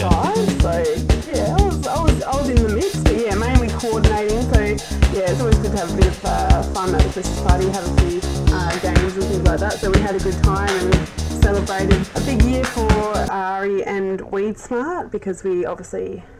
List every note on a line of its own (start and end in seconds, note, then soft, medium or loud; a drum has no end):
0.11 0.22 F#2 medium
0.11 kick loud
0.11 snare loud
0.11 closed hi-hat medium
0.11 cabasa medium
0.23 snare medium
0.23 closed hi-hat medium
0.23 cabasa soft
0.35 0.47 F#2 loud
0.35 open hi-hat loud
0.35 cabasa medium
0.48 0.59 C#2 medium
0.48 snare loud
0.48 closed hi-hat medium
0.48 cabasa soft
0.60 0.71 D#2 loud
0.60 kick loud
0.60 closed hi-hat medium
0.60 cabasa medium
0.72 0.83 D#2 medium
0.72 closed hi-hat medium
0.72 cabasa soft
0.85 open hi-hat loud
0.85 cabasa medium
0.97 1.08 D#2 medium
0.97 closed hi-hat medium
0.97 cabasa soft
1.09 1.20 D#2 loud
1.09 kick loud
1.09 snare loud
1.09 closed hi-hat medium
1.09 cabasa medium
1.22 closed hi-hat medium
1.22 cabasa soft
1.34 1.45 D#2 medium
1.34 open hi-hat medium
1.34 cabasa medium
1.46 1.57 D#2 medium
1.46 closed hi-hat medium
1.46 cabasa soft
1.58 1.70 D#2 loud
1.58 kick loud
1.58 closed hi-hat medium
1.58 cabasa medium
1.71 1.82 D#2 medium
1.71 closed hi-hat medium
1.71 cabasa soft
1.83 open hi-hat loud
1.83 cabasa medium
1.95 2.06 D#1 medium
1.95 closed hi-hat medium
1.95 cabasa soft
2.07 2.19 D#2 loud
2.07 kick loud
2.07 snare loud
2.07 closed hi-hat medium
2.07 cabasa medium
2.20 closed hi-hat medium
2.20 cabasa soft
2.32 2.43 D#1 medium
2.32 open hi-hat loud
2.32 cabasa medium
2.45 2.56 D#2 medium
2.45 closed hi-hat medium
2.45 cabasa soft
2.57 2.68 D#2 loud
2.57 kick loud
2.57 closed hi-hat medium
2.57 cabasa medium
2.68 2.80 D#2 medium
2.68 closed hi-hat medium
2.68 cabasa soft
2.81 open hi-hat loud
2.81 cabasa medium
2.93 3.05 D#2 medium
2.93 closed hi-hat medium
2.93 cabasa soft
3.06 3.17 D#2 medium
3.06 kick loud
3.06 snare loud
3.06 closed hi-hat medium
3.06 cabasa medium
3.18 closed hi-hat medium
3.18 cabasa soft
3.31 3.42 D#1 medium
3.31 open hi-hat medium
3.31 cabasa medium
3.43 3.54 D#2 medium
3.43 closed hi-hat medium
3.43 cabasa soft
3.55 3.66 D#2 loud
3.55 kick loud
3.55 closed hi-hat medium
3.55 cabasa medium
3.68 3.79 D#2 medium
3.68 snare soft
3.68 closed hi-hat medium
3.68 cabasa soft
3.79 open hi-hat loud
3.79 cabasa medium
3.92 4.03 D#2 medium
3.92 closed hi-hat soft
3.92 cabasa soft
4.04 4.15 D#2 loud
4.04 kick loud
4.04 snare loud
4.04 closed hi-hat medium
4.04 cabasa medium
4.17 closed hi-hat medium
4.17 cabasa soft
4.29 4.40 D#1 loud
4.29 open hi-hat medium
4.29 cabasa medium
4.41 4.52 D#2 medium
4.41 closed hi-hat medium
4.41 cabasa soft
4.54 4.65 C#2 loud
4.54 kick loud
4.54 closed hi-hat medium
4.54 cabasa medium
4.66 4.77 C#2 medium
4.66 closed hi-hat medium
4.66 cabasa soft
4.78 open hi-hat loud
4.78 cabasa medium
4.90 5.01 C#2 medium
4.90 closed hi-hat soft
4.90 cabasa soft
5.02 5.14 C#2 loud
5.02 kick loud
5.02 snare loud
5.02 closed hi-hat medium
5.02 cabasa medium
5.14 closed hi-hat medium
5.14 cabasa soft
5.27 5.38 C#2 loud
5.27 open hi-hat medium
5.27 cabasa medium
5.39 5.51 C#2 medium
5.39 closed hi-hat soft
5.39 cabasa soft
5.52 5.63 C#2 loud
5.52 kick loud
5.52 closed hi-hat medium
5.52 cabasa medium
5.64 5.75 C#2 medium
5.64 closed hi-hat medium
5.64 cabasa soft
5.76 open hi-hat loud
5.76 cabasa medium
5.88 6.00 G#1 medium
5.88 closed hi-hat medium
5.88 cabasa soft
6.01 6.12 C#2 loud
6.01 kick loud
6.01 snare loud
6.01 closed hi-hat medium
6.01 cabasa medium
6.13 closed hi-hat medium
6.13 cabasa soft
6.25 6.37 G#1 medium
6.25 open hi-hat medium
6.25 cabasa medium
6.38 6.49 C#2 medium
6.38 closed hi-hat medium
6.38 cabasa soft
6.50 6.61 C#2 loud
6.50 kick loud
6.50 closed hi-hat medium
6.50 cabasa medium
6.62 6.74 C#2 medium
6.62 closed hi-hat medium
6.62 cabasa soft
6.75 open hi-hat loud
6.75 cabasa medium
6.87 6.98 C#2 medium
6.87 closed hi-hat medium
6.87 cabasa soft
6.99 7.10 C#2 medium
6.99 kick loud
6.99 snare loud
6.99 closed hi-hat medium
6.99 cabasa medium
7.12 closed hi-hat soft
7.12 cabasa soft
7.24 7.35 G#1 medium
7.24 open hi-hat loud
7.24 cabasa medium
7.37 7.47 C#2 medium
7.37 closed hi-hat medium
7.37 cabasa medium
7.49 7.60 C#2 loud
7.49 kick loud
7.49 closed hi-hat medium
7.49 cabasa medium
7.61 7.72 C#2 medium
7.61 snare soft
7.61 closed hi-hat medium
7.61 cabasa soft
7.73 open hi-hat loud
7.73 cabasa medium
7.85 7.97 C#2 medium
7.85 closed hi-hat soft
7.85 cabasa soft
7.98 8.09 C#2 loud
7.98 kick loud
7.98 snare loud
7.98 closed hi-hat medium
7.98 cabasa medium
8.10 closed hi-hat medium
8.10 cabasa soft
8.22 8.33 C#2 loud
8.22 open hi-hat loud
8.22 cabasa medium
8.35 8.46 C#2 medium
8.35 closed hi-hat medium
8.35 cabasa soft
8.47 8.58 D#2 loud
8.47 kick loud
8.47 closed hi-hat medium
8.47 crash loud
8.47 cabasa medium
8.59 8.70 D#2 medium
8.59 closed hi-hat soft
8.59 cabasa soft
8.71 clap medium
8.71 open hi-hat loud
8.71 cabasa medium
8.84 8.95 D#2 medium
8.84 closed hi-hat medium
8.84 cabasa soft
8.96 9.07 D#2 loud
8.96 kick loud
8.96 snare loud
8.96 clap medium
8.96 closed hi-hat medium
8.96 cabasa medium
9.08 closed hi-hat soft
9.08 cabasa soft
9.21 9.32 D#2 medium
9.21 open hi-hat medium
9.21 cabasa medium
9.33 9.44 D#2 medium
9.33 closed hi-hat medium
9.33 cabasa soft
9.46 9.57 D#2 loud
9.46 kick loud
9.46 closed hi-hat medium
9.46 cabasa medium
9.57 9.69 D#2 medium
9.57 closed hi-hat soft
9.57 cabasa soft
9.70 open hi-hat loud
9.70 cabasa medium
9.82 9.93 D#1 medium
9.82 closed hi-hat medium
9.82 cabasa soft
9.94 10.06 D#2 loud
9.94 kick loud
9.94 snare loud
9.94 clap medium
9.94 closed hi-hat medium
9.94 cabasa medium
10.07 closed hi-hat soft
10.07 cabasa soft
10.19 10.30 D#1 loud
10.19 open hi-hat medium
10.19 cabasa medium
10.31 10.42 D#2 medium
10.31 closed hi-hat medium
10.31 cabasa medium
10.43 10.55 D#2 loud
10.43 kick loud
10.43 closed hi-hat medium
10.43 cabasa medium
10.56 10.67 D#2 medium
10.56 closed hi-hat soft
10.56 cabasa soft
10.68 clap medium
10.68 open hi-hat loud
10.68 cabasa medium
10.80 10.92 D#2 medium
10.80 closed hi-hat medium
10.80 cabasa soft
10.93 11.04 D#2 loud
10.93 kick loud
10.93 snare loud
10.93 clap medium
10.93 closed hi-hat medium
10.93 cabasa medium
11.06 closed hi-hat soft
11.06 cabasa soft
11.18 11.28 D#1 medium
11.18 open hi-hat medium
11.18 cabasa medium
11.30 11.41 D#2 medium
11.30 closed hi-hat medium
11.30 cabasa soft
11.42 11.53 D#2 loud
11.42 kick loud
11.42 closed hi-hat medium
11.42 cabasa medium
11.54 11.65 D#2 medium
11.54 snare soft
11.54 closed hi-hat soft
11.54 cabasa soft
11.67 open hi-hat loud
11.67 cabasa medium
11.79 11.90 D#2 medium
11.79 closed hi-hat medium
11.79 cabasa soft
11.91 12.02 D#2 loud
11.91 kick loud
11.91 snare loud
11.91 clap medium
11.91 closed hi-hat medium
11.91 cabasa medium
12.03 closed hi-hat medium
12.03 cabasa soft
12.15 12.27 D#1 loud
12.15 open hi-hat loud
12.15 cabasa medium
12.28 12.39 D#2 medium
12.28 closed hi-hat medium
12.28 cabasa medium
12.40 12.51 C#2 loud
12.40 kick loud
12.40 closed hi-hat medium
12.40 cabasa medium
12.53 12.64 C#2 medium
12.53 closed hi-hat soft
12.53 cabasa soft
12.65 clap medium
12.65 open hi-hat loud
12.65 cabasa medium
12.77 12.88 C#2 medium
12.77 closed hi-hat medium
12.77 cabasa soft
12.90 13.01 C#2 loud
12.90 kick loud
12.90 snare loud
12.90 clap loud
12.90 closed hi-hat medium
12.90 cabasa medium
13.03 closed hi-hat soft
13.03 cabasa soft
13.14 13.25 C#2 medium
13.14 open hi-hat medium
13.14 cabasa medium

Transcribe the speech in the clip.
side. So yeah, I was I was I was in the mix, but yeah, mainly coordinating. So yeah, it's always good to have a bit of uh, fun at the Christmas party, have a few uh, games and things like that. So we had a good time and celebrated a big year for AHRI and Weed Smart because we obviously